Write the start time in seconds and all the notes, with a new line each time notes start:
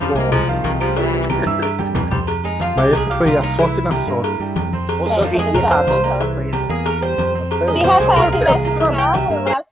Already playing: C#3 F3 F5
0.00 G3, high conga
0.15 C2 G3 G#3 A#3 G#4 G#5, cowbell
0.32 F3 G#3, cowbell, high conga, low conga, low agogo, claves
0.48 C3 D#3 F3 F4 F5, high conga
0.64 C2 D#3, cowbell, high conga, low timbale, low agogo
0.80 C#3 F3 G3 G4 G5, high conga, low agogo, claves
0.97 C3 E3 G3 E4 E5, cowbell, high timbale
1.13 high conga, high timbale
1.30 C3 E3 G3 G4 G5, cowbell, high conga, low agogo, claves
1.46 G2 E3 E4 E5 E6, high conga
1.62 cowbell, low agogo, claves
1.79 G3 G4 G5, high conga, low timbale
1.94 F2 E3, cowbell, low conga, low timbale, low agogo
2.11 G3 C4 C5 C6, low conga, low timbale
2.27 cowbell, high conga, low agogo
2.44 G#3 D#4 G#4 G#5, high conga, low agogo
2.60 F3 F4 F5, cowbell, high conga, low timbale
2.76 C2 G#3 G4 G#4 G#5, cowbell
2.93 G#4, cowbell, high conga, low conga, low agogo
3.09 F4 G4 F5 F6, high conga
3.25 C2 F4, cowbell, high conga, low timbale, low agogo
3.42 A#3 D#4 A#4 A#5, high conga, low agogo
3.59 E3 E4 E5, cowbell
3.75 high conga
3.91 G3 G4 G5, cowbell, high conga, low timbale, low agogo
4.07 G2 A#3 A#4 A#5, high conga
4.24 cowbell, high conga, low agogo
4.40 G2 G3 G4 G5, high conga
4.55 F2, cowbell, high conga, low timbale, low agogo
4.73 C4 C5 C6, high conga
4.89 cowbell, high conga, low agogo
5.05 G#3 G#4 G#5, high conga, low agogo
5.21 F3 F4 F5, cowbell, high conga, low timbale
5.38 F2 G#3 G#4 G#5, cowbell
5.54 A#4, cowbell, high conga, low conga, low agogo
5.71 F4 C5 F5 F6, high conga
5.87 C2, cowbell, high conga, low timbale, low agogo
6.04 A#3 A#4 A#5, high conga, low agogo
6.20 E3 E4 E5, cowbell, high conga
6.37 high conga
6.53 G3 G4 G5, cowbell, high conga, low timbale, low agogo
6.69 E2 A#3 G#4 A#4 A#5, high conga
6.86 A#4, cowbell, low agogo
7.02 G3 G4 C5 G5
7.18 F2, cowbell, high conga, low timbale, low agogo
7.35 C4 C5 C6
7.51 cowbell, high conga, low agogo
7.67 G#3 G#4 D#5 G#5, high conga, low agogo
7.83 F3 F4 C5 F5, cowbell, high conga, low timbale
8.00 C2 G#3 G#4 G#5, cowbell
8.16 A#4, cowbell, high conga, low conga, low agogo
8.32 F4 G#4 F5 F6, high conga, low conga
8.48 C2, cowbell, high conga, low timbale, low agogo
8.65 A#3 A#4 A#5, high conga, low agogo
8.80 E3 E4 E5, cowbell
8.98 G5, high conga
9.14 G3 G4 E5 G5, cowbell, high conga, low timbale, low agogo
9.30 G2 A#3 A#4 A#5
9.47 C5, cowbell, high conga, low agogo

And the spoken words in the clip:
boa. Mas essa foi a sorte na sorte. Se fosse É, hoje em dia, professor, tava todo mundo preso. Até Se hoje. Rafael tivesse um carro, eu acho